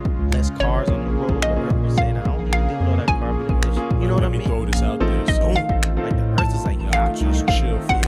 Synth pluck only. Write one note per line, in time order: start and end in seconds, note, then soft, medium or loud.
0.60 1.39 C#5 medium
1.43 1.94 D#5 medium
1.98 2.52 F5 loud
2.53 3.04 F5 medium
3.08 4.14 G#5 loud
5.28 5.56 D#5 loud
5.56 6.41 F5 loud
6.38 6.95 A5 loud
6.93 7.44 F5 medium
7.48 7.90 F5 loud
7.89 8.06 F#5 loud